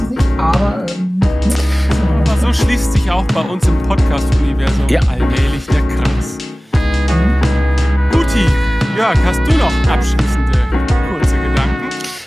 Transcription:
0.16 sub bass B1, upright piano D#3 F#3 A3 C#4, kick
0.20 closed hi-hat
0.53 snare, closed hi-hat
0.88 closed hi-hat
1.21 upright piano C#2 E3 G#3 B3 D#4, sub bass C#2, kick, closed hi-hat
1.42 closed hi-hat
1.56 closed hi-hat
1.89 upright piano C#2 E3 G#3 B3 D#4, snare
1.93 closed hi-hat
2.26 snare, closed hi-hat
2.58 sub bass A1, upright piano A2 E3 G#3 B3 C#4, kick, closed hi-hat
2.95 sub bass A1, kick, closed hi-hat
3.29 snare, closed hi-hat
3.63 sub bass B1, upright piano D#3 F#3 A3 C#4, kick, closed hi-hat
3.97 sub bass B1, upright piano D#3 F#3 A3 C#4, kick, closed hi-hat
4.18 closed hi-hat
4.32 kick, snare, closed hi-hat
4.67 snare, closed hi-hat
5.02 kick, closed hi-hat
5.20 upright piano D#3 F#3 A3 C#4
5.37 kick, closed hi-hat
5.68 sub bass B1, upright piano D#3 F#3 A3 C#4, kick
5.72 closed hi-hat
6.05 snare, closed hi-hat
6.40 closed hi-hat
6.73 upright piano C#2 E3 G#3 B3 D#4, sub bass C#2, muted trumpet G#4, kick, closed hi-hat
6.94 closed hi-hat
7.08 horn section E3 C#4 G#4, muted trumpet F#4, closed hi-hat
7.41 upright piano C#2 E3 G#3 B3 D#4, muted trumpet G#4, snare
7.45 closed hi-hat
7.78 snare, closed hi-hat
7.97 muted trumpet B4
8.10 sub bass A1, upright piano A2 E3 G#3 B3 C#4, horn section E3 C#4 G#4, kick, closed hi-hat
8.47 sub bass A1, kick, closed hi-hat
8.81 snare, closed hi-hat
9.14 sub bass B1, upright piano D#3 F#3 A3 C#4, kick, closed hi-hat
9.49 sub bass B1, upright piano D#3 F#3 A3 C#4, muted trumpet A4, kick, closed hi-hat
9.70 closed hi-hat
9.84 horn section D#3 B3 F#4, muted trumpet G#4, kick, snare, closed hi-hat
10.18 muted trumpet A4, snare, closed hi-hat
10.53 kick, closed hi-hat
10.72 upright piano D#3 F#3 A3 C#4, muted trumpet F#4
10.88 horn section D#3 B3 F#4, kick, closed hi-hat
11.20 sub bass B1, upright piano D#3 F#3 A3 C#4, kick
11.24 closed hi-hat
11.57 snare, closed hi-hat
11.91 closed hi-hat

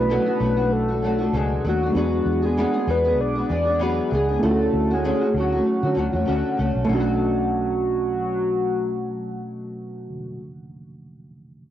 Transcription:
Already playing: fingered electric bass B1, reed electric piano A3 C#4 D4 E4, soft synth lead B4
0.09 nylon-string guitar B2 F#3 A3 D4 F#4
0.26 nylon-string guitar A3 D4 F#4
0.40 fingered electric bass B1, nylon-string guitar F#3 A3 D4 F#4
0.56 nylon-string guitar A3 D4 F#4
0.72 soft synth lead A4
0.88 nylon-string guitar A3 D4 F#4
1.02 nylon-string guitar F#3 A3 D4 F#4
1.18 nylon-string guitar D4 F#4
1.23 nylon-string guitar A3
1.33 fingered electric bass C#2, nylon-string guitar B2 F#3 A3 D4 F#4, soft synth lead G#4
1.64 fingered electric bass D#2, nylon-string guitar F#3 A3 D4, soft synth lead F#4
1.68 nylon-string guitar F#4
1.83 nylon-string guitar A3 D4 F#4
1.92 fingered electric bass E2, nylon-string guitar E3, reed electric piano G#3 B3 D4
1.96 nylon-string guitar B3 D4 G#4, reed electric piano F#4, soft synth lead F#4
2.26 fingered electric bass E2
2.42 nylon-string guitar B3 D4 G#4, soft synth lead G#4
2.57 nylon-string guitar E3 B3 D4 G#4
2.74 nylon-string guitar B3 D4 G#4
2.87 fingered electric bass E2, nylon-string guitar E3 B3 D4 G#4, soft synth lead B4
3.05 nylon-string guitar B3 D4 G#4
3.18 fingered electric bass B1, soft synth lead D5
3.35 nylon-string guitar B3 D4 G#4
3.49 fingered electric bass E2, nylon-string guitar E3 B3 D4 G#4, soft synth lead D5
3.65 nylon-string guitar D4 G#4
3.69 nylon-string guitar B3
3.79 nylon-string guitar E3 B3 D4 G#4, soft synth lead F#4
4.11 fingered electric bass C#2, nylon-string guitar E3 B3 D4, soft synth lead G#4
4.15 nylon-string guitar G#4
4.29 nylon-string guitar D4 G#4
4.33 nylon-string guitar B3
4.39 fingered electric bass D2, nylon-string guitar D3 A3, reed electric piano A3 C#4 E4
4.44 nylon-string guitar C#4 F#4, reed electric piano F4, soft synth lead A4
4.51 reed electric piano F#4
4.73 fingered electric bass D2
4.90 nylon-string guitar A3 C#4 F#4, soft synth lead G#4
5.04 nylon-string guitar D3 A3 C#4 F#4
5.21 nylon-string guitar A3 C#4 F#4
5.34 fingered electric bass D2, nylon-string guitar D3 A3 C#4
5.39 soft synth lead F#4, nylon-string guitar F#4
5.52 nylon-string guitar C#4 F#4
5.56 nylon-string guitar A3
5.83 fingered electric bass D3, nylon-string guitar A3 C#4 F#4
5.95 fingered electric bass D2, nylon-string guitar D3 A3 C#4
5.99 nylon-string guitar F#4
6.13 fingered electric bass E2, nylon-string guitar A3 C#4 F#4
6.25 fingered electric bass D2, nylon-string guitar D3 A3 C#4 F#4
6.57 fingered electric bass C#2, nylon-string guitar D3 A3 C#4 F#4
6.75 fingered electric bass B1
6.85 nylon-string guitar B2, reed electric piano A3 C#4
6.89 fingered electric bass B1, nylon-string guitar F#3, reed electric piano D4, soft synth lead F#4
6.93 nylon-string guitar A3 D4, reed electric piano F#4
7.00 nylon-string guitar F#4

